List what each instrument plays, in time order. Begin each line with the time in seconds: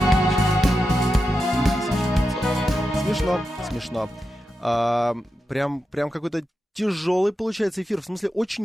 Already playing: string section F#3 B3 F#4 G#4 F#5
0.12 fingered electric bass G#1, kick, closed hi-hat, tambourine, muted conga
0.38 fingered electric bass G#1, open hi-hat, tambourine, muted conga
0.51 closed hi-hat
0.63 fingered electric bass A#1, kick, snare, closed hi-hat, tambourine, high conga
0.89 fingered electric bass B1, open hi-hat, tambourine, low conga
1.02 closed hi-hat
1.14 kick, closed hi-hat, tambourine, muted conga
1.28 fingered electric bass G#1
1.40 string section F4 F5, open hi-hat, tambourine
1.53 fingered electric bass B1, closed hi-hat
1.65 kick, snare, closed hi-hat, tambourine, high conga
1.91 fingered electric bass B1, string section D#3 D#4 D#5, open hi-hat, tambourine, high conga
2.04 closed hi-hat
2.16 kick, closed hi-hat, tambourine, muted conga
2.42 fingered electric bass B1, horn section B3 B4, open hi-hat, tambourine, muted conga
2.55 horn section B3 B4, closed hi-hat
2.68 fingered electric bass B1, horn section G#3 G#4, kick, snare, closed hi-hat, tambourine, high conga
2.94 fingered electric bass C#2, open hi-hat, tambourine
3.07 closed hi-hat, low conga
3.19 horn section A#3 A#4, kick, closed hi-hat, tambourine, muted conga
3.32 fingered electric bass B1, horn section G#3 G#4
3.45 open hi-hat
3.58 fingered electric bass B1, horn section F#3 F#4, closed hi-hat
3.71 kick, snare, closed hi-hat, tambourine, high conga
3.84 fingered electric bass D#2
3.96 fingered electric bass A1, string section A#3, open hi-hat, tambourine, high conga
4.09 fingered electric bass A#1, closed hi-hat
4.22 fingered electric bass B1, kick, closed hi-hat, muted conga
4.47 fingered electric bass B1, open hi-hat, tambourine, muted conga
4.60 closed hi-hat
4.73 fingered electric bass B1, kick, snare, closed hi-hat, tambourine, high conga
4.99 fingered electric bass C#2, open hi-hat, tambourine, low conga
5.11 closed hi-hat
5.25 kick, snare, tambourine, muted conga
5.38 fingered electric bass B2, snare
5.50 tambourine
5.63 fingered electric bass B2, snare
5.75 fingered electric bass B1, kick, snare, tambourine, high conga
5.88 fingered electric bass C#2
6.01 snare, tambourine, high conga
6.14 fingered electric bass B1, snare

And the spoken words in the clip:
3000, 3500. Смешно, смешно. А, прям, прям какой-то тяжелый получается эфир, в смысле очень